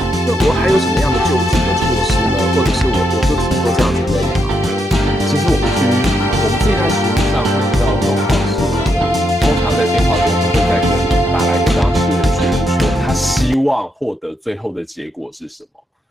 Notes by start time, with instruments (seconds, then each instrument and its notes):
Already playing: french horn section F3 C4 G4, string section A4 A5
0.00 fingered electric bass F1, clean electric guitar C4 F4 A4, closed hi-hat
0.12 fingered electric bass F2, clean electric guitar C4 F4 A4, closed hi-hat, muted conga
0.27 muted clean electric guitar stroke, closed hi-hat
0.40 fingered electric bass F1, tine electric piano C4 F4 G4, muted clean electric guitar stroke, kick, snare, clap, closed hi-hat, high conga
0.48 tine electric piano A4
0.55 clean electric guitar C4 F4 A4
0.68 fingered electric bass F2, clean electric guitar C4 F4 A4, closed hi-hat
0.84 muted clean electric guitar stroke, closed hi-hat
0.97 fingered electric bass F1, muted clean electric guitar stroke, kick, closed hi-hat, muted conga, low conga
1.11 tine electric piano C4 F4 F#4, clean electric guitar C4 F4 A4, snare
1.19 tine electric piano G4
1.25 fingered electric bass F2, clean electric guitar C4 F4 A4, closed hi-hat, muted conga
1.39 muted clean electric guitar stroke, closed hi-hat
1.53 fingered electric bass F2, kick, snare, clap, closed hi-hat, high conga
1.68 tine electric piano C4 F4 A4, muted clean electric guitar stroke
1.81 fingered electric bass E1, clean electric guitar C4 F4 A4, open hi-hat, high conga
1.96 muted clean electric guitar stroke, closed hi-hat
2.09 fingered electric bass F1, clean electric guitar C4 F4 A4, kick, closed hi-hat, muted conga
2.25 fingered electric bass F1
2.37 fingered electric bass F2, tine electric piano C4 F4 A4, clean electric guitar C4 F4 A4, closed hi-hat, muted conga
2.53 clean electric guitar C4 F4 A4, closed hi-hat
2.66 fingered electric bass F1, muted clean electric guitar stroke, kick, snare, clap, closed hi-hat, high conga
2.81 muted clean electric guitar stroke, kick, closed hi-hat
2.93 fingered electric bass F2, tine electric piano C4 F4 A4, clean electric guitar C4 F4 A4, closed hi-hat
3.08 clean electric guitar C4 F4 A4, closed hi-hat
3.23 fingered electric bass F1, muted clean electric guitar stroke, kick, closed hi-hat, muted conga, low conga
3.38 clean electric guitar C4 F4 C5
3.50 fingered electric bass F2, clean electric guitar C4 F4 A4, closed hi-hat, muted conga, low conga
3.65 tine electric piano C4 F4 G4, muted clean electric guitar stroke, closed hi-hat
3.78 fingered electric bass F2, muted clean electric guitar stroke, kick, snare, clap, closed hi-hat, high conga
3.94 string section A3 A4, muted clean electric guitar stroke, closed hi-hat
4.01 string section A#3 A#4
4.07 fingered electric bass F#1, string section C4 C5, open hi-hat, high conga
4.14 string section D4 D5
4.22 tine electric piano C4 F4 A4, string section E4 E5, muted clean electric guitar stroke, closed hi-hat
4.28 string section F4 F5
4.35 fingered electric bass G1, french horn section G3 A#3 F4, string section G4 G5, muted clean electric guitar stroke, kick, closed hi-hat, muted conga
4.49 fingered electric bass G1, clean electric guitar A#3 F4 A4, closed hi-hat
4.63 fingered electric bass G2, clean electric guitar A#3 F4 A4, closed hi-hat, muted conga
4.78 muted clean electric guitar stroke, closed hi-hat
4.91 fingered electric bass G1, tine electric piano G3 D4 F4 A4 A#4, muted clean electric guitar stroke, kick, snare, clap, closed hi-hat, high conga
5.07 clean electric guitar A#3 F4 A4
5.20 fingered electric bass G2, clean electric guitar A#3 F4 A4, closed hi-hat
5.35 muted clean electric guitar stroke, closed hi-hat
5.48 fingered electric bass G1, muted clean electric guitar stroke, kick, closed hi-hat, muted conga, low conga
5.62 tine electric piano G3 D4 F4 A4 A#4, clean electric guitar A#3 F4 A4, snare
5.76 fingered electric bass G2, clean electric guitar A#3 F4 A4, closed hi-hat
5.91 muted clean electric guitar stroke, closed hi-hat
6.04 fingered electric bass G2, kick, snare, clap, closed hi-hat, high conga
6.19 tine electric piano G3 D4 F4 A4 A#4, muted clean electric guitar stroke, closed hi-hat
6.32 fingered electric bass F#1, clean electric guitar A#3 F4 A4, open hi-hat, high conga
6.48 muted clean electric guitar stroke, closed hi-hat
6.61 fingered electric bass G1, clean electric guitar A#3 F4 A4, kick, closed hi-hat, muted conga
6.76 fingered electric bass G1
6.88 fingered electric bass G2, tine electric piano G3 D4 F4 A4 A#4, clean electric guitar A#3 F4 A4, closed hi-hat, muted conga
7.03 clean electric guitar A#3 F4 A4, closed hi-hat
7.17 fingered electric bass G1, muted clean electric guitar stroke, kick, snare, clap, closed hi-hat, high conga
7.32 muted clean electric guitar stroke
7.45 fingered electric bass G2, tine electric piano G3 D4 F4 A4 C5, clean electric guitar A#3 F4 A4, closed hi-hat
7.59 clean electric guitar A#3 F4 A4, closed hi-hat
7.73 fingered electric bass G1, muted clean electric guitar stroke, kick, closed hi-hat, muted conga, low conga
7.87 clean electric guitar A#3 F4 A#4
8.01 fingered electric bass G2, clean electric guitar A#3 F4 A4, closed hi-hat, muted conga, low conga
8.15 tine electric piano G3 D4 F4 A4 A#4, muted clean electric guitar stroke, closed hi-hat
8.29 fingered electric bass G2, muted clean electric guitar stroke, kick, snare, clap, closed hi-hat, high conga
8.45 muted clean electric guitar stroke
8.58 fingered electric bass E1, string section A#3 A#4, open hi-hat, high conga
8.66 string section C4 C5
8.72 tine electric piano G3 D4 F4 A4 A#4, string section D4 D5, muted clean electric guitar stroke, closed hi-hat
8.79 string section E4 E5
8.86 fingered electric bass F1, french horn section F3 C4 A4, string section F4 F5, muted clean electric guitar stroke, kick, closed hi-hat, muted conga
9.01 fingered electric bass F1, clean electric guitar C4 F4 A4
9.14 fingered electric bass F2, clean electric guitar C4 F4 A4, closed hi-hat, muted conga
9.28 muted clean electric guitar stroke, closed hi-hat
9.42 fingered electric bass F1, tine electric piano C4 F4 A4, muted clean electric guitar stroke, kick, snare, clap, closed hi-hat, high conga
9.57 clean electric guitar C4 F4 A4
9.70 fingered electric bass F2, clean electric guitar C4 F4 A4, closed hi-hat
9.85 muted clean electric guitar stroke, closed hi-hat
9.98 fingered electric bass F1, muted clean electric guitar stroke, kick, closed hi-hat, muted conga, low conga
10.13 tine electric piano C4 F4 G#4, clean electric guitar C4 F4 A4, snare, closed hi-hat
10.21 tine electric piano A4
10.26 fingered electric bass F2, clean electric guitar C4 F4 A4, closed hi-hat, muted conga
10.41 muted clean electric guitar stroke, closed hi-hat
10.54 fingered electric bass F2, kick, snare, clap, closed hi-hat, high conga
10.69 tine electric piano C4 F4 G4, muted clean electric guitar stroke, closed hi-hat
10.77 tine electric piano A4
10.82 fingered electric bass E1, clean electric guitar C4 F4 A4, open hi-hat, high conga
10.98 muted clean electric guitar stroke, closed hi-hat
11.10 fingered electric bass F1, clean electric guitar C4 F4 A4, kick, closed hi-hat, muted conga
11.26 fingered electric bass F1
11.39 fingered electric bass F2, tine electric piano C4 F4 A4, clean electric guitar C4 F4 A4, closed hi-hat, muted conga
11.53 clean electric guitar C4 F4 A4, closed hi-hat
11.67 fingered electric bass F1, muted clean electric guitar stroke, kick, snare, clap, closed hi-hat, high conga
11.82 muted clean electric guitar stroke, kick
11.95 fingered electric bass F2, clean electric guitar C4 F4 A4, tine electric piano C4 F4 A4, closed hi-hat, low conga
12.10 clean electric guitar C4 F4 A4, closed hi-hat
12.24 fingered electric bass F1, muted clean electric guitar stroke, kick, closed hi-hat, muted conga, low conga
12.39 fingered electric bass F2, clean electric guitar C4 F4 C5, snare
12.52 fingered electric bass F1, clean electric guitar C4 F4 A4, closed hi-hat, low conga
12.66 fingered electric bass F2, tine electric piano C4 F4 A4, muted clean electric guitar stroke, closed hi-hat
12.80 fingered electric bass C2, muted clean electric guitar stroke, kick, snare, clap, closed hi-hat, high conga
12.95 muted clean electric guitar stroke, closed hi-hat
13.08 fingered electric bass F#1, open hi-hat, high conga
13.22 tine electric piano C4 F4 A4, muted clean electric guitar stroke, closed hi-hat
13.37 fingered electric bass G1, french horn section G3 A#3 F4 G4, string section D4 D5, kick, closed hi-hat, muted conga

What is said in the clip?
那我还有什么样的救济的措施吗？或者是我我就只能够这样子认了吗？其实我必须，我们自己在实务上会遇到的状况是，我们通常在电话中都会在跟打来的当事人确认说，他希望获得最后的结果是什么。